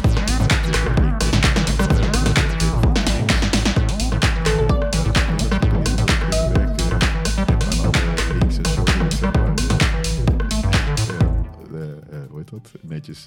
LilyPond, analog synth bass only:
\new Staff \with { instrumentName = "Analog synth bass" } { \clef bass \time 4/4 \key a \minor \tempo 4 = 129 r8 a,,8 r8 a,,16 a,,8 r16 a,,16 a,,8 r16 a,,8 | r8 a,,8 r8 a,,16 a,,8 r16 a,,16 a,8 r16 a,,8 | r8 a,,8 r8 a,,16 a,,8 r16 a,,16 a,,8 r16 a,,8 | r8 a,,8 r8 a,,16 a,,8 r16 a,,16 a,,8 r16 a,,8 |
r8 a,,8 r8 a,,16 a,,8 r16 a,,16 a,,8 r16 a,,8 | r8 a,,8 r8 a,,16 a,,8 r16 a,,16 a,,8 r16 a,8 | a,,8 r2. r8 | }